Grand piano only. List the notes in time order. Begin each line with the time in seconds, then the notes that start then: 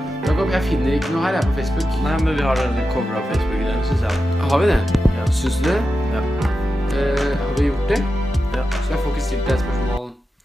0.23 G3 A3
0.27 C4 E4
0.31 G#4
0.38 A4
2.58 D5 G5
2.77 B4 E5
3.16 G4 C5
3.30 F3 A3
3.34 C4 E4
3.39 A4
5.64 F#3 A3 C4 D4
5.68 A4
6.38 F3 G3
6.42 B3 D4
6.47 G4
9.46 F3 G3
9.50 B3 D4
9.55 G4